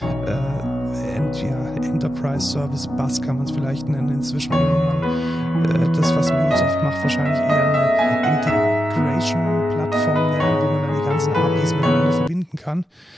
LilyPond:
<<
  \new Staff \with { instrumentName = "Grand piano" } { \time 4/4 \key e \major \tempo 4 = 60 cis''4 b'2 r4 | cis''8 b'4 cis''16 e''16 dis''8. e''16 dis''16 e''16 gis''16 fis''16 | e''4. dis''16 b'16 cis''8. a'16 b'8 cis''8 | }
  \new Staff \with { instrumentName = "Grand piano" } { \clef bass \time 4/4 \key e \major b,,8 b8 dis8 b8 fis,8 b8 dis8 b8 | e,8 b8 e8 b8 fis,8 b8 a8 b8 | gis,8 b8 gis8 b8 gis,8 gis8 e8 b8 | }
>>